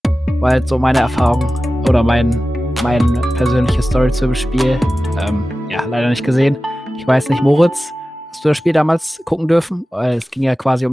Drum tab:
HH |x-----x-----x--xxxxxxx--|x-----x-----x--xxxxxxx--|x-----x-----x--xxxxxxx--|------------------------|
CP |------------x-----------|------------x-----------|------------x-----------|------------------------|
BD |o--------------o--------|o--------------o--------|o--------------o--------|------------------------|

HH |------------------------|------------------------|
CP |------------------------|------------------------|
BD |------------------------|------------------------|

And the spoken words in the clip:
war halt so meine Erfahrung oder mein, mein persönliche Story zu dem Spiel. Ähm, ja, leider nicht gesehen. Ich weiß nicht, Moritz, hast du das Spiel damals gucken dürfen? Weil es ging ja quasi um